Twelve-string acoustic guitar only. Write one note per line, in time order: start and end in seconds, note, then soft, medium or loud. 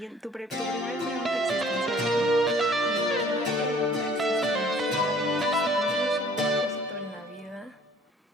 0.51 0.99 F3 medium
0.51 0.99 C4 medium
0.51 1.01 F4 medium
0.51 1.00 G4 medium
0.99 1.47 F3 medium
0.99 1.48 C4 medium
0.99 1.49 F4 medium
0.99 1.50 G4 medium
1.48 1.73 F3 medium
1.48 1.73 C4 medium
1.48 1.72 F4 medium
1.48 1.71 G4 medium
1.73 1.98 C4 soft
1.73 1.98 F4 soft
1.73 1.97 G4 soft
1.97 2.46 A#2 medium
1.97 2.47 D3 medium
1.97 2.45 F3 medium
1.97 2.46 A#3 medium
1.97 2.48 D4 medium
1.97 2.47 A#4 medium
2.47 2.95 F3 medium
2.47 2.95 A#3 medium
2.47 2.97 D4 medium
2.47 2.97 A#4 medium
2.96 3.20 F3 medium
2.96 3.20 A#3 medium
2.96 3.19 D4 medium
2.96 3.18 A#4 medium
3.19 3.45 F3 soft
3.19 3.45 A#3 soft
3.19 3.44 D4 soft
3.19 3.44 A#4 medium
3.45 3.94 D3 medium
3.45 3.92 A3 medium
3.45 3.93 D4 loud
3.45 3.93 F#4 medium
3.45 3.94 A4 loud
3.93 4.40 A3 medium
3.93 4.42 D4 medium
3.93 4.42 F#4 medium
3.93 4.43 A4 medium
4.42 4.91 A3 medium
4.42 4.92 D4 medium
4.42 4.91 F#4 medium
4.42 4.92 A4 medium
4.91 5.41 G2 medium
4.91 5.41 D3 medium
4.91 5.38 G3 medium
4.91 5.39 B3 medium
4.91 5.40 D4 medium
4.91 5.41 B4 medium
5.39 5.64 G3 medium
5.39 5.64 B3 medium
5.39 5.63 D4 medium
5.39 5.62 B4 medium
5.63 5.87 G3 soft
5.63 5.88 B3 soft
5.63 5.88 D4 soft
5.63 5.89 B4 soft
5.88 6.37 G3 medium
5.88 6.38 B3 medium
5.88 6.37 D4 medium
5.88 6.39 B4 medium
6.37 6.58 D3 medium
6.37 6.58 A3 medium
6.37 6.58 D4 medium
6.37 6.58 F#4 medium
6.37 6.59 A4 medium